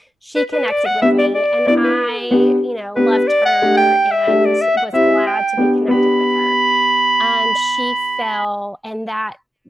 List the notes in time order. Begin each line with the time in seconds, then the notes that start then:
0.36 B4
0.53 B4
0.70 D5
0.86 F#5
1.02 B3 D4 G4 E5
1.19 D5
1.35 D5
1.67 B3 D4 E4 D5
1.84 B4
2.31 B3 D4 G4
2.96 B3 D4 G4 B4
3.12 B4
3.27 D5
3.45 F#5
3.62 A3 D4 G4
3.77 G5
4.11 E5
4.27 A3 D4 G4
4.45 D5
4.61 E5
4.77 F#5
4.93 C4 E4 G4 E5
5.27 G5
5.57 B3 D4 G4
5.88 B3 D4 B5
5.92 G4